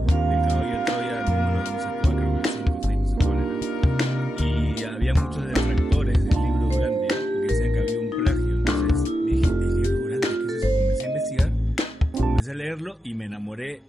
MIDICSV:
0, 0, Header, 1, 7, 480
1, 0, Start_track
1, 0, Tempo, 779221
1, 52, Time_signature, 4, 2, 24, 8
1, 7638, End_track
2, 0, Start_track
2, 0, Title_t, "Vibraphone"
2, 0, Program_c, 0, 11
2, 70, Note_on_c, 0, 77, 98
2, 3396, Note_off_c, 0, 77, 0
2, 4130, Note_on_c, 0, 72, 81
2, 4354, Note_off_c, 0, 72, 0
2, 4376, Note_on_c, 0, 67, 76
2, 4598, Note_off_c, 0, 67, 0
2, 4612, Note_on_c, 0, 70, 87
2, 5002, Note_on_c, 0, 63, 72
2, 5011, Note_off_c, 0, 70, 0
2, 5092, Note_on_c, 0, 65, 75
2, 5097, Note_off_c, 0, 63, 0
2, 5337, Note_on_c, 0, 62, 75
2, 5339, Note_off_c, 0, 65, 0
2, 5558, Note_off_c, 0, 62, 0
2, 5584, Note_on_c, 0, 64, 81
2, 5802, Note_off_c, 0, 64, 0
2, 5822, Note_on_c, 0, 65, 82
2, 6041, Note_off_c, 0, 65, 0
2, 6065, Note_on_c, 0, 67, 83
2, 6282, Note_off_c, 0, 67, 0
2, 6314, Note_on_c, 0, 65, 84
2, 6454, Note_off_c, 0, 65, 0
2, 6460, Note_on_c, 0, 69, 79
2, 6545, Note_off_c, 0, 69, 0
2, 6545, Note_on_c, 0, 72, 94
2, 6762, Note_off_c, 0, 72, 0
2, 6798, Note_on_c, 0, 75, 86
2, 6900, Note_off_c, 0, 75, 0
2, 7638, End_track
3, 0, Start_track
3, 0, Title_t, "Saxophone section"
3, 0, Program_c, 1, 65
3, 51, Note_on_c, 1, 70, 78
3, 52, Note_on_c, 1, 55, 67
3, 53, Note_on_c, 1, 65, 70
3, 1707, Note_off_c, 1, 70, 0
3, 1708, Note_off_c, 1, 55, 0
3, 1708, Note_off_c, 1, 65, 0
3, 1971, Note_on_c, 1, 70, 80
3, 1972, Note_on_c, 1, 63, 69
3, 1973, Note_on_c, 1, 55, 72
3, 3148, Note_off_c, 1, 55, 0
3, 3148, Note_off_c, 1, 63, 0
3, 3148, Note_off_c, 1, 70, 0
3, 3410, Note_on_c, 1, 62, 64
3, 3412, Note_on_c, 1, 53, 61
3, 3412, Note_on_c, 1, 69, 68
3, 3647, Note_off_c, 1, 62, 0
3, 3647, Note_off_c, 1, 69, 0
3, 3648, Note_off_c, 1, 53, 0
3, 7638, End_track
4, 0, Start_track
4, 0, Title_t, "Tine electric piano"
4, 0, Program_c, 2, 4
4, 0, Control_c, 2, 64, 127
4, 0, Note_on_c, 2, 50, 55
4, 0, Note_on_c, 2, 56, 59
4, 0, Note_on_c, 2, 60, 56
4, 0, Note_on_c, 2, 65, 54
4, 0, Note_on_c, 2, 67, 70
4, 0, Note_on_c, 2, 75, 64
4, 36, Note_on_c, 2, 58, 64
4, 48, Note_off_c, 2, 60, 0
4, 48, Note_on_c, 2, 60, 57
4, 60, Control_c, 2, 64, 0
4, 62, Note_on_c, 2, 62, 58
4, 64, Note_off_c, 2, 65, 0
4, 65, Note_off_c, 2, 75, 0
4, 66, Note_off_c, 2, 56, 0
4, 67, Note_off_c, 2, 67, 0
4, 75, Note_on_c, 2, 65, 64
4, 81, Note_off_c, 2, 50, 0
4, 88, Note_on_c, 2, 67, 74
4, 154, Control_c, 2, 64, 127
4, 1220, Note_off_c, 2, 58, 0
4, 1226, Note_off_c, 2, 60, 0
4, 1233, Note_off_c, 2, 62, 0
4, 1240, Note_off_c, 2, 65, 0
4, 1246, Note_off_c, 2, 67, 0
4, 1250, Note_on_c, 2, 58, 57
4, 1257, Note_on_c, 2, 60, 55
4, 1263, Note_on_c, 2, 62, 54
4, 1271, Note_on_c, 2, 65, 55
4, 1276, Note_on_c, 2, 66, 53
4, 1313, Note_off_c, 2, 66, 0
4, 1318, Note_on_c, 2, 67, 64
4, 1947, Note_off_c, 2, 58, 0
4, 1955, Note_on_c, 2, 58, 78
4, 1961, Note_off_c, 2, 62, 0
4, 1968, Note_on_c, 2, 62, 70
4, 1974, Note_off_c, 2, 60, 0
4, 1981, Control_c, 2, 64, 0
4, 1982, Note_off_c, 2, 65, 0
4, 1983, Note_on_c, 2, 63, 71
4, 1996, Note_on_c, 2, 65, 71
4, 2000, Note_off_c, 2, 67, 0
4, 2008, Note_on_c, 2, 67, 84
4, 2068, Control_c, 2, 64, 127
4, 3379, Note_off_c, 2, 58, 0
4, 3386, Note_off_c, 2, 62, 0
4, 3393, Note_off_c, 2, 63, 0
4, 3400, Note_off_c, 2, 65, 0
4, 3405, Note_off_c, 2, 67, 0
4, 3405, Note_on_c, 2, 57, 74
4, 3410, Note_on_c, 2, 60, 65
4, 3419, Note_on_c, 2, 62, 64
4, 3422, Control_c, 2, 64, 0
4, 3425, Note_on_c, 2, 65, 65
4, 3431, Note_on_c, 2, 67, 84
4, 3521, Control_c, 2, 64, 127
4, 3866, Note_on_c, 2, 58, 67
4, 3872, Note_off_c, 2, 62, 0
4, 3879, Note_on_c, 2, 62, 65
4, 3889, Note_off_c, 2, 57, 0
4, 3891, Note_off_c, 2, 60, 0
4, 3893, Note_on_c, 2, 63, 68
4, 3899, Note_off_c, 2, 65, 0
4, 3900, Control_c, 2, 64, 0
4, 3902, Note_off_c, 2, 67, 0
4, 3907, Note_on_c, 2, 65, 65
4, 3920, Note_on_c, 2, 81, 77
4, 3999, Control_c, 2, 64, 127
4, 5295, Note_off_c, 2, 58, 0
4, 5301, Note_off_c, 2, 62, 0
4, 5308, Note_off_c, 2, 63, 0
4, 5315, Note_off_c, 2, 65, 0
4, 5321, Note_off_c, 2, 81, 0
4, 5326, Note_on_c, 2, 58, 54
4, 5330, Note_on_c, 2, 62, 53
4, 5338, Note_on_c, 2, 64, 53
4, 5341, Control_c, 2, 64, 0
4, 5345, Note_on_c, 2, 67, 51
4, 5350, Note_on_c, 2, 69, 63
4, 5463, Control_c, 2, 64, 127
4, 5797, Note_on_c, 2, 57, 61
4, 5809, Note_off_c, 2, 58, 0
4, 5809, Note_on_c, 2, 60, 54
4, 5811, Note_off_c, 2, 62, 0
4, 5815, Note_off_c, 2, 64, 0
4, 5819, Note_off_c, 2, 67, 0
4, 5820, Control_c, 2, 64, 0
4, 5821, Note_off_c, 2, 69, 0
4, 5822, Note_on_c, 2, 63, 58
4, 5836, Note_on_c, 2, 67, 56
4, 5851, Note_on_c, 2, 69, 69
4, 5915, Control_c, 2, 64, 127
4, 7460, Note_off_c, 2, 57, 0
4, 7466, Note_off_c, 2, 60, 0
4, 7473, Note_off_c, 2, 63, 0
4, 7478, Note_on_c, 2, 60, 72
4, 7480, Note_off_c, 2, 67, 0
4, 7487, Note_off_c, 2, 69, 0
4, 7491, Note_on_c, 2, 62, 65
4, 7500, Control_c, 2, 64, 0
4, 7501, Note_on_c, 2, 65, 68
4, 7517, Note_on_c, 2, 67, 67
4, 7532, Note_on_c, 2, 81, 80
4, 7602, Control_c, 2, 64, 127
4, 7638, Note_off_c, 2, 60, 0
4, 7638, Note_off_c, 2, 62, 0
4, 7638, Note_off_c, 2, 65, 0
4, 7638, Note_off_c, 2, 67, 0
4, 7638, Note_off_c, 2, 81, 0
4, 7638, End_track
5, 0, Start_track
5, 0, Title_t, "Fingered electric bass"
5, 0, Program_c, 3, 33
5, 0, Note_on_c, 3, 34, 92
5, 63, Note_off_c, 3, 34, 0
5, 63, Note_on_c, 3, 39, 105
5, 365, Note_off_c, 3, 39, 0
5, 785, Note_on_c, 3, 41, 88
5, 970, Note_off_c, 3, 41, 0
5, 1263, Note_on_c, 3, 38, 79
5, 1449, Note_off_c, 3, 38, 0
5, 1746, Note_on_c, 3, 31, 79
5, 1931, Note_off_c, 3, 31, 0
5, 1983, Note_on_c, 3, 36, 98
5, 2095, Note_off_c, 3, 36, 0
5, 2369, Note_on_c, 3, 48, 84
5, 2629, Note_off_c, 3, 48, 0
5, 2706, Note_on_c, 3, 38, 86
5, 2891, Note_off_c, 3, 38, 0
5, 3089, Note_on_c, 3, 36, 82
5, 3184, Note_off_c, 3, 36, 0
5, 3184, Note_on_c, 3, 38, 83
5, 3326, Note_off_c, 3, 38, 0
5, 3326, Note_on_c, 3, 36, 80
5, 3397, Note_off_c, 3, 36, 0
5, 3424, Note_on_c, 3, 34, 104
5, 3535, Note_off_c, 3, 34, 0
5, 3653, Note_on_c, 3, 31, 86
5, 3843, Note_off_c, 3, 31, 0
5, 3896, Note_on_c, 3, 36, 86
5, 4201, Note_off_c, 3, 36, 0
5, 4623, Note_on_c, 3, 33, 70
5, 4809, Note_off_c, 3, 33, 0
5, 5099, Note_on_c, 3, 34, 78
5, 5347, Note_off_c, 3, 34, 0
5, 5347, Note_on_c, 3, 36, 90
5, 5457, Note_off_c, 3, 36, 0
5, 5486, Note_on_c, 3, 36, 79
5, 5557, Note_off_c, 3, 36, 0
5, 5736, Note_on_c, 3, 36, 78
5, 5803, Note_off_c, 3, 36, 0
5, 5819, Note_on_c, 3, 29, 93
5, 6122, Note_off_c, 3, 29, 0
5, 6547, Note_on_c, 3, 31, 77
5, 6731, Note_off_c, 3, 31, 0
5, 7023, Note_on_c, 3, 33, 80
5, 7209, Note_off_c, 3, 33, 0
5, 7511, Note_on_c, 3, 34, 86
5, 7638, Note_off_c, 3, 34, 0
5, 7638, End_track
6, 0, Start_track
6, 0, Title_t, "Muted fingered electric bass strokes"
6, 449, Note_on_c, 9, 29, 43
6, 510, Note_off_c, 9, 29, 0
6, 2225, Note_on_c, 9, 29, 48
6, 2286, Note_off_c, 9, 29, 0
6, 7638, End_track
7, 0, Start_track
7, 0, Title_t, "Drums"
7, 53, Note_on_c, 9, 36, 106
7, 57, Note_on_c, 9, 42, 76
7, 114, Note_off_c, 9, 36, 0
7, 119, Note_off_c, 9, 42, 0
7, 304, Note_on_c, 9, 42, 62
7, 366, Note_off_c, 9, 42, 0
7, 537, Note_on_c, 9, 26, 89
7, 537, Note_on_c, 9, 42, 82
7, 542, Note_on_c, 9, 38, 107
7, 598, Note_off_c, 9, 42, 0
7, 599, Note_off_c, 9, 26, 0
7, 604, Note_off_c, 9, 38, 0
7, 778, Note_on_c, 9, 42, 63
7, 839, Note_off_c, 9, 42, 0
7, 1018, Note_on_c, 9, 42, 86
7, 1080, Note_off_c, 9, 42, 0
7, 1256, Note_on_c, 9, 36, 92
7, 1261, Note_on_c, 9, 42, 60
7, 1318, Note_off_c, 9, 36, 0
7, 1323, Note_off_c, 9, 42, 0
7, 1504, Note_on_c, 9, 26, 84
7, 1506, Note_on_c, 9, 42, 89
7, 1509, Note_on_c, 9, 38, 109
7, 1566, Note_off_c, 9, 26, 0
7, 1567, Note_off_c, 9, 42, 0
7, 1571, Note_off_c, 9, 38, 0
7, 1643, Note_on_c, 9, 36, 76
7, 1704, Note_off_c, 9, 36, 0
7, 1740, Note_on_c, 9, 42, 63
7, 1801, Note_off_c, 9, 42, 0
7, 1975, Note_on_c, 9, 36, 106
7, 1981, Note_on_c, 9, 42, 77
7, 2036, Note_off_c, 9, 36, 0
7, 2043, Note_off_c, 9, 42, 0
7, 2229, Note_on_c, 9, 42, 65
7, 2290, Note_off_c, 9, 42, 0
7, 2362, Note_on_c, 9, 36, 90
7, 2424, Note_off_c, 9, 36, 0
7, 2460, Note_on_c, 9, 26, 85
7, 2460, Note_on_c, 9, 42, 79
7, 2466, Note_on_c, 9, 38, 111
7, 2522, Note_off_c, 9, 26, 0
7, 2522, Note_off_c, 9, 42, 0
7, 2527, Note_off_c, 9, 38, 0
7, 2697, Note_on_c, 9, 42, 58
7, 2758, Note_off_c, 9, 42, 0
7, 2937, Note_on_c, 9, 42, 86
7, 2999, Note_off_c, 9, 42, 0
7, 3175, Note_on_c, 9, 36, 90
7, 3181, Note_on_c, 9, 42, 66
7, 3237, Note_off_c, 9, 36, 0
7, 3243, Note_off_c, 9, 42, 0
7, 3422, Note_on_c, 9, 26, 86
7, 3423, Note_on_c, 9, 42, 92
7, 3427, Note_on_c, 9, 38, 105
7, 3483, Note_off_c, 9, 26, 0
7, 3485, Note_off_c, 9, 42, 0
7, 3488, Note_off_c, 9, 38, 0
7, 3558, Note_on_c, 9, 36, 78
7, 3620, Note_off_c, 9, 36, 0
7, 3647, Note_on_c, 9, 36, 86
7, 3649, Note_on_c, 9, 42, 60
7, 3709, Note_off_c, 9, 36, 0
7, 3711, Note_off_c, 9, 42, 0
7, 3787, Note_on_c, 9, 36, 85
7, 3849, Note_off_c, 9, 36, 0
7, 3890, Note_on_c, 9, 36, 101
7, 3894, Note_on_c, 9, 42, 70
7, 3951, Note_off_c, 9, 36, 0
7, 3956, Note_off_c, 9, 42, 0
7, 4140, Note_on_c, 9, 42, 57
7, 4201, Note_off_c, 9, 42, 0
7, 4371, Note_on_c, 9, 26, 81
7, 4371, Note_on_c, 9, 42, 77
7, 4376, Note_on_c, 9, 38, 99
7, 4433, Note_off_c, 9, 26, 0
7, 4433, Note_off_c, 9, 42, 0
7, 4438, Note_off_c, 9, 38, 0
7, 4612, Note_on_c, 9, 42, 53
7, 4673, Note_off_c, 9, 42, 0
7, 4852, Note_on_c, 9, 42, 77
7, 4913, Note_off_c, 9, 42, 0
7, 5092, Note_on_c, 9, 36, 86
7, 5096, Note_on_c, 9, 42, 58
7, 5153, Note_off_c, 9, 36, 0
7, 5157, Note_off_c, 9, 42, 0
7, 5339, Note_on_c, 9, 26, 81
7, 5341, Note_on_c, 9, 42, 87
7, 5344, Note_on_c, 9, 38, 103
7, 5401, Note_off_c, 9, 26, 0
7, 5403, Note_off_c, 9, 42, 0
7, 5406, Note_off_c, 9, 38, 0
7, 5479, Note_on_c, 9, 36, 73
7, 5541, Note_off_c, 9, 36, 0
7, 5575, Note_on_c, 9, 42, 59
7, 5637, Note_off_c, 9, 42, 0
7, 5812, Note_on_c, 9, 36, 103
7, 5815, Note_on_c, 9, 42, 74
7, 5873, Note_off_c, 9, 36, 0
7, 5876, Note_off_c, 9, 42, 0
7, 6062, Note_on_c, 9, 42, 59
7, 6123, Note_off_c, 9, 42, 0
7, 6299, Note_on_c, 9, 26, 85
7, 6299, Note_on_c, 9, 42, 81
7, 6304, Note_on_c, 9, 38, 95
7, 6360, Note_off_c, 9, 26, 0
7, 6360, Note_off_c, 9, 42, 0
7, 6365, Note_off_c, 9, 38, 0
7, 6538, Note_on_c, 9, 46, 42
7, 6600, Note_off_c, 9, 46, 0
7, 6775, Note_on_c, 9, 42, 79
7, 6836, Note_off_c, 9, 42, 0
7, 7015, Note_on_c, 9, 36, 89
7, 7020, Note_on_c, 9, 42, 61
7, 7077, Note_off_c, 9, 36, 0
7, 7081, Note_off_c, 9, 42, 0
7, 7256, Note_on_c, 9, 26, 81
7, 7257, Note_on_c, 9, 42, 85
7, 7261, Note_on_c, 9, 38, 102
7, 7317, Note_off_c, 9, 26, 0
7, 7319, Note_off_c, 9, 42, 0
7, 7322, Note_off_c, 9, 38, 0
7, 7400, Note_on_c, 9, 36, 72
7, 7462, Note_off_c, 9, 36, 0
7, 7493, Note_on_c, 9, 42, 59
7, 7555, Note_off_c, 9, 42, 0
7, 7638, End_track
0, 0, End_of_file